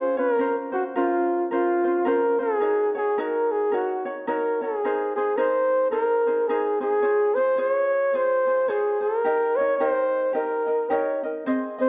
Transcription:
Already playing: C#4 F4 G#4 C5 C#5
0.17 C#4 F4 A#4 C#5
0.39 C#4 F4 A#4 C5
0.72 C#4 F4 F#4 C5
0.96 C#4 F4 A#4 C5
1.51 C#4 F4 A#4 C5
1.84 C#4 F4 C5
2.05 C#4 F4 A#4 C5
2.39 C#4 F4 G#4 C5
2.60 D#4 F#4 A#4 C#5
2.95 D#4 F#4 G#4 C#5
3.18 D#4 F#4 A#4 C#5
3.51 G#4
3.72 D#4 F#4 A#4 C#5
4.05 D#4 F#4 C#5
4.27 D#4 F#4 A#4 C#5
4.62 D#4 F#4 G#4 C#5
4.85 D#4 G#4 A#4 C5
5.16 D#4 G#4 C5
5.37 D#4 G#4 A#4 C5
5.91 D#4 G#4 A#4 C5
6.27 D#4 G#4 C5
6.48 D#4 G#4 A#4 C5
6.81 D#4 G#4 C5
7.02 F4 G#4 C5 C#5
7.35 F4 G#4 C5
7.57 F4 G#4 C#5
8.13 F4 G#4 C5 C#5
8.46 F4 G#4 C5
8.68 F4 G#4 C5 C#5
9.01 F4 G#4 A#4 C5
9.24 D#4 G4 A#4 D#5
9.56 A#4 C#5 D#5
9.61 D#4
9.76 C#5
9.80 D#4 G4 A#4 D#5
9.87 C5
10.33 D#4 G4 A#4 D#5
10.66 D#4 A#4 D#5
10.90 D#4 G4 A#4 C#5 D#5
11.23 D#4 A#4 D#5
11.46 C4 G#4 C5 D#5
11.79 C4 G#4 C5 D#5

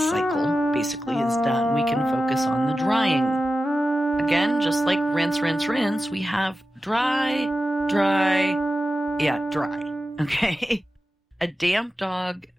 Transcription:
Already playing: D#4
0.12 F#4
0.34 D4
1.07 C4
1.15 A#3
1.95 C4
2.78 C4
3.66 D4
6.99 D4

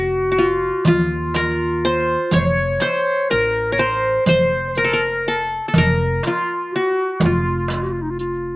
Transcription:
Already playing: F1 F#4
0.32 F#4
0.38 F4, darbuka ka
0.85 D#2 F4, riq, darbuka dum
1.34 A#4, riq, darbuka tek
1.85 C5
2.31 F1 C#5, riq, darbuka dum
2.39 C5
2.46 C#5
2.80 C5, riq, darbuka tek
3.29 A1 A#4, riq, darbuka ka
3.72 A#4 C#5
3.78 C5, riq
4.26 F1 C5, riq, darbuka dum
4.52 darbuka ka
4.70 C5
4.75 A#4, riq, darbuka ka
4.84 A4
4.93 A#4
5.26 A4, darbuka ka
5.68 A4
5.74 F1 A#4, riq, darbuka dum
5.78 A#4
6.23 F4, riq, darbuka tek
6.27 F4
6.72 F#4, darbuka ka
7.20 F1 F4, riq, darbuka dum
7.26 F4
7.68 riq, darbuka tek
7.83 F#4
7.92 F4
8.02 D#4
8.11 F4
8.16 F4, riq, darbuka ka

